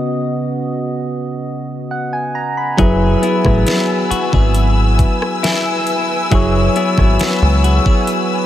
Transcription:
Already playing: synth keys C#3 B3 F#4 D#5
1.91 synth keys F#5
2.13 synth keys G#5
2.35 synth keys A#5
2.57 synth keys B5
2.77 picked electric bass F#1, synth keys F#3 E4 G#4 B4, clean electric guitar F#3 G#4, string section B4 G#5 E6, kick, closed hi-hat
3.22 clean electric guitar B3 E4 G#4, closed hi-hat
3.45 picked electric bass A1, kick, cross-stick
3.67 clean electric guitar B3, snare, closed hi-hat
4.11 clean electric guitar F#4, muted picked electric bass stroke, closed hi-hat
4.33 picked electric bass G#1, clean electric guitar G#4, kick
4.54 closed hi-hat
4.99 kick, closed hi-hat
5.22 cross-stick
5.43 clean electric guitar E4, snare, closed hi-hat
5.87 closed hi-hat
6.31 picked electric bass F#1, synth keys F#3 E4 G#4, clean electric guitar F#3 G#4, kick, closed hi-hat
6.35 synth keys C#5
6.76 clean electric guitar B3 E4 G#4, closed hi-hat
6.98 picked electric bass G#1, kick, cross-stick
7.19 clean electric guitar B3, muted picked electric bass stroke, snare, closed hi-hat
7.42 picked electric bass C#2
7.64 clean electric guitar F#4, closed hi-hat
7.86 clean electric guitar G#4, kick
8.07 closed hi-hat

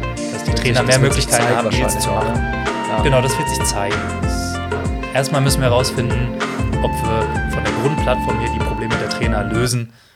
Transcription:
Already playing: fingered electric bass A#1, string section D3 F3 A#3 F4, marimba A#3 D4 F4 D5
0.03 clean electric guitar C5
0.16 marimba A#3 D4 F4 D5, open hi-hat, shaker
0.34 clean electric guitar A4, shaker
0.48 fingered electric bass A1, marimba A#3 D4 F4 D5, clean electric guitar A#4, kick, shaker
0.79 clean electric guitar C5, cross-stick, shaker
0.96 fingered electric bass A#1, marimba A#3 D4 F4 D5, shaker
1.10 clean electric guitar D5, kick, cross-stick, shaker
1.27 marimba A#3 D4 F4 D5
1.42 clean electric guitar A#4, cross-stick, clap, open hi-hat, shaker
1.59 clean electric guitar C5, shaker
1.73 fingered electric bass C2, string section C3 G3 E4, marimba A#3 E4 G4 C5, clean electric guitar A#4, flute A5, kick, shaker
2.04 clean electric guitar D5, shaker
2.21 marimba A#3 E4 G4 C5, cross-stick, shaker
2.35 flute G5, kick, shaker
2.53 clean electric guitar C5
2.67 marimba A#3 E4 G4 C5, flute A#5, cross-stick, clap, open hi-hat, shaker
2.84 clean electric guitar A4, shaker
2.98 fingered electric bass A#1, marimba A#3 E4 G4 C5, clean electric guitar A#4, kick, shaker
3.29 clean electric guitar C5, cross-stick, shaker
3.46 fingered electric bass C2, marimba A#3 E4 G4 C5, shaker
3.60 clean electric guitar D5, kick, cross-stick, shaker
3.77 marimba A#3 E4 G4 C5
3.92 fingered electric bass F1, string section F3 A3 F4, marimba A3 C4 F4 C5, clean electric guitar A4, flute F5, cross-stick, clap, open hi-hat, shaker
4.09 clean electric guitar C5, shaker
4.23 marimba A3 C4 F4 C5, clean electric guitar A4, flute F5, kick, shaker
4.54 clean electric guitar D5, shaker
4.71 marimba A3 C4 F4 C5, cross-stick, shaker
4.85 kick, shaker
5.03 clean electric guitar C5
5.17 marimba A3 C4 F4 C5, shaker
5.34 clean electric guitar G4, shaker
5.48 fingered electric bass A1, marimba A3 C4 F4 C5, clean electric guitar A4, kick, shaker
5.65 mid tom
5.79 clean electric guitar C5, cross-stick, shaker
5.96 fingered electric bass G1, marimba A3 C4 F4 C5, shaker
6.10 clean electric guitar A4, kick, cross-stick, shaker
6.27 marimba A3 C4 F4 C5
6.42 clean electric guitar C5, cross-stick, clap, open hi-hat, shaker
6.59 clean electric guitar C5, kick, mid tom, shaker
6.73 fingered electric bass D2, marimba A3 D4 F4 C5, string section D4, clean electric guitar A4, flute A5, kick, low conga, shaker
7.04 clean electric guitar D5, high conga, shaker
7.21 marimba A3 D4 F4 C5, cross-stick, shaker
7.35 flute G5, kick, shaker
7.53 clean electric guitar C5, high conga
7.66 marimba A3 D4 F4 C5, flute A5, cross-stick, clap, open hi-hat, high conga, low conga, shaker
7.84 clean electric guitar G4, shaker
7.98 fingered electric bass C2, marimba A3 D4 F4 C5, clean electric guitar A4, kick, shaker
8.29 clean electric guitar C5, cross-stick, high conga, shaker
8.46 fingered electric bass D2, marimba A3 D4 F4 C5, shaker
8.60 clean electric guitar D5, kick, cross-stick, shaker
8.91 marimba A3 D4 F4 C5, clean electric guitar A4, flute F5, cross-stick, clap, open hi-hat, high conga, low conga, shaker
9.09 clean electric guitar C5, shaker
9.23 fingered electric bass A#1, string section D3 A#3 F4, marimba A#3 D4 F4 D5, clean electric guitar A#4, flute F5, kick, low conga, shaker
9.54 clean electric guitar D5, high conga, shaker

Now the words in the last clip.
dass die Wird Trainer sich- mehr Möglichkeiten haben, Deals zu machen. Ja. Genau, das wird sich zeigen. Das Ja. Erstmal müssen wir herausfinden, ob wir von der Grundplattform her die Probleme der Trainer lösen.